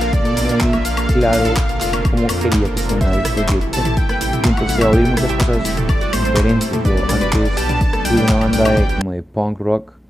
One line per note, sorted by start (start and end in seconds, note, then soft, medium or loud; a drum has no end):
0.00 0.22 A#1 medium
0.00 1.06 A#2 medium
0.00 2.97 D3 medium
0.00 1.06 A#3 medium
0.00 1.07 A#3 medium
0.00 0.10 A#3 medium
0.00 1.06 D4 medium
0.00 1.06 F4 medium
0.00 2.97 F4 medium
0.00 1.06 A4 medium
0.00 1.06 A#4 loud
0.00 0.15 F5 loud
0.00 closed hi-hat medium
0.00 cabasa soft
0.13 0.22 A#3 medium
0.13 0.63 D5 loud
0.13 0.62 D5 loud
0.13 kick loud
0.13 closed hi-hat medium
0.13 cabasa soft
0.25 0.34 A4 medium
0.25 closed hi-hat soft
0.25 cabasa soft
0.37 0.47 A#1 loud
0.37 0.46 A#3 medium
0.37 open hi-hat loud
0.37 cabasa medium
0.49 0.58 A#3 medium
0.49 closed hi-hat medium
0.49 cabasa soft
0.61 0.84 E5 loud
0.61 0.85 E5 loud
0.61 kick loud
0.61 clap loud
0.61 closed hi-hat medium
0.61 cabasa soft
0.73 1.06 A#1 medium
0.73 0.82 A#3 medium
0.73 closed hi-hat soft
0.73 cabasa soft
0.73 high woodblock medium
0.85 0.94 A#3 medium
0.85 2.49 F5 loud
0.85 open hi-hat loud
0.85 cabasa medium
0.97 1.06 A#3 medium
0.97 closed hi-hat medium
0.97 cabasa soft
0.97 high woodblock medium
1.09 1.42 A#1 medium
1.09 1.78 A#2 medium
1.09 1.78 A#3 medium
1.09 2.99 C4 medium
1.09 1.78 D4 medium
1.09 1.78 F4 medium
1.09 1.78 A4 medium
1.09 1.18 A4 loud
1.09 1.78 A#4 medium
1.09 kick loud
1.09 closed hi-hat medium
1.09 cabasa soft
1.21 1.30 A#3 medium
1.21 closed hi-hat soft
1.21 cabasa soft
1.33 1.42 A#3 medium
1.33 open hi-hat loud
1.33 cabasa medium
1.45 1.78 A#1 medium
1.45 1.54 A4 medium
1.45 closed hi-hat medium
1.45 cabasa soft
1.57 1.66 A#3 medium
1.57 kick loud
1.57 clap loud
1.57 closed hi-hat medium
1.57 cabasa soft
1.69 1.78 A#3 medium
1.69 closed hi-hat soft
1.69 cabasa soft
1.81 2.14 F1 medium
1.81 2.98 A#2 medium
1.81 2.98 A#3 medium
1.81 2.98 D4 medium
1.81 1.90 F4 loud
1.81 2.98 F4 medium
1.81 2.98 A4 medium
1.81 2.98 A#4 loud
1.81 clap soft
1.81 open hi-hat loud
1.81 cabasa medium
1.93 2.02 A#3 medium
1.93 closed hi-hat medium
1.93 cabasa soft
1.93 high woodblock medium
2.05 2.14 A#3 medium
2.05 kick loud
2.05 closed hi-hat medium
2.05 cabasa soft
2.05 high woodblock medium
2.17 2.26 F4 loud
2.17 closed hi-hat soft
2.17 cabasa soft
2.29 2.62 F2 loud
2.29 2.38 A#3 medium
2.29 open hi-hat loud
2.29 cabasa medium
2.29 high woodblock medium
2.41 2.50 A#3 medium
2.41 closed hi-hat medium
2.41 cabasa soft
2.53 kick loud
2.53 clap loud
2.53 closed hi-hat medium
2.53 cabasa soft
2.65 2.98 F1 medium
2.65 2.74 A#3 medium
2.65 closed hi-hat soft
2.65 cabasa soft
2.77 2.86 A#3 medium
2.77 open hi-hat loud
2.77 cabasa medium
2.89 2.98 A#3 medium
2.89 closed hi-hat medium
2.89 cabasa soft
3.01 3.34 A1 loud
3.01 6.81 C3 medium
3.01 9.02 G3 medium
3.01 3.70 A3 medium
3.01 3.70 C4 medium
3.01 6.81 E4 medium
3.01 3.70 E4 medium
3.01 3.70 G4 medium
3.01 3.70 A4 medium
3.01 3.10 C5 loud
3.01 3.46 E5 loud
3.01 kick loud
3.01 closed hi-hat medium
3.01 cabasa soft
3.13 3.22 E4 medium
3.13 closed hi-hat soft
3.13 high conga medium
3.13 cabasa soft
3.25 3.34 E4 medium
3.25 cross-stick medium
3.25 mid tom medium
3.25 open hi-hat loud
3.25 cabasa medium
3.37 3.74 E1 loud
3.37 3.46 C5 loud
3.37 closed hi-hat medium
3.37 cabasa soft
3.49 3.58 E4 medium
3.49 kick loud
3.49 clap loud
3.49 closed hi-hat medium
3.49 cabasa soft
3.61 3.70 E4 medium
3.61 closed hi-hat soft
3.61 cabasa soft
3.73 4.06 A1 medium
3.73 4.90 A2 medium
3.73 4.90 A3 medium
3.73 4.90 C4 medium
3.73 4.90 E4 medium
3.73 4.90 G4 medium
3.73 3.82 A4 loud
3.73 4.90 A4 loud
3.73 3.99 A5 loud
3.73 open hi-hat loud
3.73 cabasa medium
3.85 3.94 E4 medium
3.85 closed hi-hat medium
3.85 mid tom medium
3.85 cabasa soft
3.97 4.06 E4 medium
3.97 4.44 G5 loud
3.97 kick loud
3.97 closed hi-hat medium
3.97 cabasa soft
4.09 4.18 B4 medium
4.09 cross-stick medium
4.09 closed hi-hat soft
4.09 high conga loud
4.09 cabasa soft
4.21 4.31 A1 loud
4.21 4.30 E4 medium
4.21 open hi-hat loud
4.21 cabasa medium
4.33 4.42 E4 medium
4.33 closed hi-hat medium
4.33 mid tom medium
4.33 cabasa soft
4.45 4.81 F#5 loud
4.45 kick loud
4.45 clap loud
4.45 closed hi-hat medium
4.45 cabasa soft
4.57 4.90 A1 loud
4.57 4.66 E4 medium
4.57 closed hi-hat soft
4.57 cabasa soft
4.57 high woodblock medium
4.69 4.78 E4 medium
4.69 open hi-hat loud
4.69 high conga medium
4.69 cabasa medium
4.81 4.90 E4 medium
4.81 4.94 E5 loud
4.81 closed hi-hat medium
4.81 cabasa soft
4.81 high woodblock medium
4.93 5.26 A1 medium
4.93 5.62 A2 medium
4.93 5.62 A3 medium
4.93 5.62 C4 medium
4.93 5.62 E4 medium
4.93 5.62 G4 medium
4.93 5.02 G4 loud
4.93 9.02 A4 medium
4.93 5.62 A4 medium
4.93 5.18 G5 loud
4.93 5.19 G5 loud
4.93 kick loud
4.93 closed hi-hat medium
4.93 cabasa soft
5.05 5.14 A3 medium
5.05 closed hi-hat soft
5.05 cabasa soft
5.17 5.26 A3 medium
5.17 5.65 E5 medium
5.17 cross-stick medium
5.17 mid tom medium
5.17 open hi-hat loud
5.17 cabasa medium
5.29 5.62 A1 medium
5.29 5.38 G4 loud
5.29 closed hi-hat medium
5.29 cabasa soft
5.41 5.50 A3 medium
5.41 kick loud
5.41 clap loud
5.41 closed hi-hat medium
5.41 cabasa soft
5.53 5.62 A3 medium
5.53 closed hi-hat soft
5.53 cabasa soft
5.65 5.98 E1 medium
5.65 6.82 A2 medium
5.65 6.82 A3 medium
5.65 6.82 C4 medium
5.65 6.82 E4 medium
5.65 5.74 E4 loud
5.65 6.82 G4 medium
5.65 6.82 A4 loud
5.65 open hi-hat loud
5.65 cabasa medium
5.77 5.86 A3 medium
5.77 closed hi-hat medium
5.77 mid tom loud
5.77 cabasa soft
5.89 5.98 A3 medium
5.89 6.14 D5 loud
5.89 6.15 D5 loud
5.89 kick loud
5.89 closed hi-hat medium
5.89 cabasa soft
5.89 high woodblock medium
6.01 6.10 F#4 loud
6.01 closed hi-hat soft
6.01 cabasa soft
6.13 6.46 A1 medium
6.13 6.22 A3 medium
6.13 6.61 C5 loud
6.13 open hi-hat loud
6.13 high conga medium
6.13 cabasa medium
6.13 high woodblock medium
6.25 6.34 A3 medium
6.25 closed hi-hat medium
6.25 cabasa soft
6.37 kick loud
6.37 clap loud
6.37 closed hi-hat medium
6.37 cabasa soft
6.49 6.59 A2 medium
6.49 6.58 A3 medium
6.49 closed hi-hat soft
6.49 high conga medium
6.49 cabasa soft
6.61 6.70 A3 medium
6.61 open hi-hat loud
6.61 cabasa medium
6.73 6.82 A3 medium
6.73 closed hi-hat medium
6.73 mid tom medium
6.73 high conga loud
6.73 cabasa soft
6.85 7.18 B1 loud
6.85 7.54 B2 medium
6.85 9.02 D3 medium
6.85 7.54 B3 medium
6.85 7.54 D4 medium
6.85 7.54 F#4 medium
6.85 7.54 G4 medium
6.85 6.94 B4 loud
6.85 7.54 B4 medium
6.85 7.58 D5 loud
6.85 kick loud
6.85 closed hi-hat medium
6.85 cabasa soft
6.97 7.06 D4 medium
6.97 closed hi-hat soft
6.97 high conga medium
6.97 cabasa soft
7.09 7.18 D4 medium
7.09 cross-stick medium
7.09 mid tom medium
7.09 open hi-hat loud
7.09 cabasa medium
7.21 7.59 F#1 loud
7.21 7.30 B4 loud
7.21 closed hi-hat medium
7.21 cabasa soft
7.33 7.42 D4 medium
7.33 kick loud
7.33 clap loud
7.33 closed hi-hat medium
7.33 cabasa soft
7.45 7.54 D4 medium
7.45 closed hi-hat soft
7.45 cabasa soft
7.57 7.90 B1 medium
7.57 8.74 B2 medium
7.57 8.74 B3 medium
7.57 8.74 D4 medium
7.57 8.74 G4 medium
7.57 7.66 G4 loud
7.57 8.74 B4 loud
7.57 8.04 A5 loud
7.57 open hi-hat loud
7.57 cabasa medium
7.69 7.78 D4 medium
7.69 closed hi-hat medium
7.69 mid tom loud
7.69 cabasa soft
7.81 7.90 D4 medium
7.81 kick loud
7.81 closed hi-hat medium
7.81 cabasa soft
7.93 8.02 A4 medium
7.93 cross-stick medium
7.93 closed hi-hat soft
7.93 high conga medium
7.93 cabasa soft
8.05 8.15 B1 loud
8.05 8.14 D4 medium
8.05 8.50 G5 loud
8.05 open hi-hat loud
8.05 cabasa medium
8.17 8.26 D4 medium
8.17 closed hi-hat medium
8.17 mid tom medium
8.17 cabasa soft
8.29 kick loud
8.29 clap loud
8.29 closed hi-hat medium
8.29 cabasa soft
8.41 8.74 B1 loud
8.41 8.50 D4 medium
8.41 closed hi-hat soft
8.41 cabasa soft
8.41 high woodblock medium
8.53 8.62 D4 medium
8.53 8.98 G5 loud
8.53 8.98 G5 medium
8.53 open hi-hat loud
8.53 high conga medium
8.53 cabasa medium
8.65 8.74 D4 medium
8.65 closed hi-hat medium
8.65 cabasa soft
8.65 high woodblock medium
8.77 9.02 B1 medium
8.77 9.02 B2 medium
8.77 9.02 B3 medium
8.77 9.02 D4 medium
8.77 9.02 E4 medium
8.77 9.02 F#4 medium
8.77 9.02 G4 medium
8.77 9.02 B4 medium
8.77 8.86 D5 loud
8.77 kick loud
8.77 closed hi-hat medium
8.77 cabasa soft
8.89 8.98 G4 medium
8.89 closed hi-hat soft
8.89 cabasa soft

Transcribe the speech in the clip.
muy claro cómo quería que sonara el proyecto y empecé a oír muchas cosas diferentes. Yo antes tuve una banda de como de punk rock,